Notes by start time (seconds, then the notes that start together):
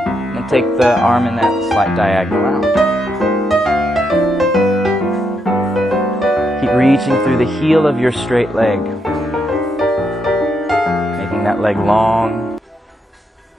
0.06 C2
0.51 A#3 C4 C#4 E4
0.82 G#5
0.96 G1 G5
1.41 A#3 C4 C#4 E4 A#5
1.71 G5
1.86 F2
2.31 G#3 A#3 D#4 F4 G4
2.63 D5
2.75 C2 D#5
3.07 G4
3.20 G#3 A#3 D#4 F4 G4 C5
3.51 D#5
3.65 D2 F5
3.96 E5
4.10 F3 C4 D4 E4 D5
4.40 C5
4.54 G2 B3 B4
4.85 G4
5.00 G3 A3 B3 F4
5.45 G2 B3 D4 F#4 A4
5.76 B4
5.91 G3 A3 B3 F#4 C5
6.22 F#4 B4 D5
6.36 D2
6.66 F#4 B4 D5
6.81 G3 A3 B3 F#4
7.10 D#4 G#4 C5
7.25 F2
7.70 G#3 D#4 F4
8.15 A#1
8.60 G#3 A#3 C4 D4 G4
9.05 D#2 D4 A4
9.34 A#4
9.49 D4 D#4 G4 C5
9.79 G4 A#4 D5
9.97 A#1
10.24 G4 A#4 D5
10.40 D4 D#4 G4
10.69 G#4 A4 F5
10.86 F2
11.31 A3 C#4 D#4 F4
11.75 C#2 F3
12.21 A3 C#4 D#4 F4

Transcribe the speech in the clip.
and then take the arm in that slight diagonal out. Keep reaching through the heel of your straight leg, making that leg long